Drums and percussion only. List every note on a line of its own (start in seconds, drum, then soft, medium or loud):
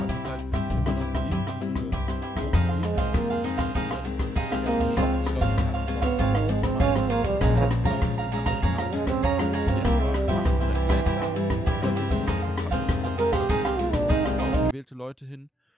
0.09 kick soft
0.09 closed hi-hat medium
0.25 cross-stick medium
0.25 closed hi-hat soft
0.39 closed hi-hat soft
0.53 kick medium
0.53 cross-stick medium
0.70 kick medium
0.70 closed hi-hat soft
0.86 cross-stick medium
0.86 closed hi-hat soft
1.00 closed hi-hat soft
1.15 kick medium
1.15 cross-stick medium
1.31 kick medium
1.31 closed hi-hat medium
1.47 cross-stick medium
1.61 closed hi-hat soft
1.76 kick medium
1.76 cross-stick medium
1.92 kick medium
1.92 closed hi-hat medium
2.08 cross-stick medium
2.22 closed hi-hat soft
2.37 kick medium
2.37 cross-stick medium
2.53 kick medium
2.53 cross-stick medium
2.53 ride soft
2.83 cross-stick medium
2.83 ride soft
2.98 kick medium
2.98 ride soft
3.14 kick medium
3.14 cross-stick medium
3.14 ride soft
3.44 ride soft
3.59 kick medium
3.59 cross-stick medium
3.59 ride soft
3.75 kick medium
3.75 ride soft
3.91 cross-stick medium
4.05 ride soft
4.19 kick medium
4.19 cross-stick medium
4.19 ride soft
4.36 kick medium
4.36 ride soft
4.52 cross-stick medium
4.66 ride soft
4.80 kick medium
4.80 ride soft
4.97 kick medium
4.97 cross-stick medium
4.97 ride soft
5.26 cross-stick medium
5.26 ride soft
5.41 kick medium
5.41 ride soft
5.58 kick medium
5.58 cross-stick medium
5.58 ride soft
5.88 ride soft
6.02 kick medium
6.02 cross-stick medium
6.02 ride medium
6.19 kick medium
6.19 ride soft
6.35 cross-stick medium
6.49 ride medium
6.63 kick medium
6.63 cross-stick medium
6.63 ride soft
6.80 kick medium
6.80 ride soft
6.96 cross-stick medium
7.10 ride medium
7.24 kick medium
7.24 ride medium
7.41 kick medium
7.41 cross-stick medium
7.41 ride soft
7.71 cross-stick medium
7.71 ride soft
7.85 kick medium
7.85 ride soft
8.02 kick medium
8.02 cross-stick medium
8.02 ride soft
8.32 ride medium
8.46 kick medium
8.46 cross-stick medium
8.46 ride soft
8.63 kick medium
8.63 ride soft
8.78 cross-stick medium
8.92 ride medium
9.07 kick medium
9.07 cross-stick medium
9.07 ride soft
9.24 kick medium
9.24 ride soft
9.39 cross-stick medium
9.53 ride medium
9.68 kick medium
9.68 ride soft
9.85 kick medium
9.85 cross-stick medium
9.85 ride soft
10.14 cross-stick medium
10.14 ride soft
10.29 kick medium
10.29 ride soft
10.45 kick medium
10.45 cross-stick medium
10.45 ride soft
10.75 ride soft
10.90 kick medium
10.90 cross-stick medium
10.90 ride soft
11.06 kick medium
11.06 ride soft
11.22 cross-stick medium
11.36 ride soft
11.50 kick medium
11.50 cross-stick medium
11.50 ride soft
11.67 kick medium
11.67 ride soft
11.83 cross-stick medium
11.97 ride medium
12.11 kick medium
12.11 ride soft
12.28 kick medium
12.28 cross-stick medium
12.28 ride soft
12.58 cross-stick medium
12.58 ride medium
12.72 kick medium
12.72 ride soft
12.89 kick medium
12.89 cross-stick medium
12.89 ride soft
13.18 ride medium
13.33 kick medium
13.33 cross-stick medium
13.33 ride soft
13.49 kick medium
13.49 ride medium
13.65 cross-stick medium
13.79 ride soft
13.93 kick medium
13.93 cross-stick medium
13.93 ride soft
14.10 kick medium
14.10 ride medium
14.26 cross-stick medium
14.40 ride soft
14.54 kick medium
14.54 ride soft